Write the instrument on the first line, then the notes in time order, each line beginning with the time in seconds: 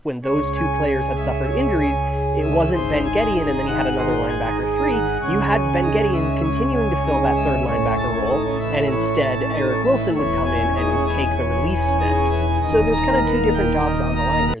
pipe organ
0.24 C#2 C#3 C#5
0.55 G#5
0.86 G#4
1.17 G#3 E5
1.49 G#3 C#5
1.79 G#5
2.11 G#4
2.43 G#3 E5
2.73 G#1 G#2 C5
3.05 G#5
3.20 D#4
3.36 G#4
3.52 D#4
3.67 D#3 F#5
3.98 D#3 C5
4.29 G#5
4.44 D#4
4.60 G#4
4.76 D#4
4.91 D#3 F#5
5.22 C#2 C#3 C#5
5.53 G#5
5.68 C#4
5.83 D#4 G#4
5.98 C#4
6.14 G#3 E5
6.44 G#3 C#5
6.75 G#5
6.90 C#4
7.05 D#4 G#4
7.21 C#4
7.36 G#3 E5
7.67 A1 A2 C#5
7.98 A5
8.13 C#4
8.29 D#4 A4
8.44 C#4
8.60 E3 E5
8.91 E3 C#5
9.22 A5
9.38 C#4
9.54 D#4 A4
9.69 C#4
9.84 E3 E5
10.15 E1 E2 C#5
10.45 G#5
10.62 C#4
10.77 D#4 G#4
10.92 C#4
11.07 E3 G#5
11.38 E1 E2 C#5
11.69 G#5
11.84 C#4
11.99 D#4 G#4
12.15 C#4
12.30 E3 G#5
12.61 D#1 D#2 D#5
12.93 A#5
13.08 A#3
13.23 B3 A#4
13.39 A#3
13.54 A#2 G5
13.85 A#2 D#5
14.16 A#5
14.32 A#3
14.47 B3 A#4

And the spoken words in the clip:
When those two players have suffered injuries, it wasn't Ben Gedeon and then he had another linebacker three. You had Ben Gedeon continuing to fill that third linebacker role, and instead, Eric Wilson would come in and take the relief snaps. So there's kind of two different jobs on the line here.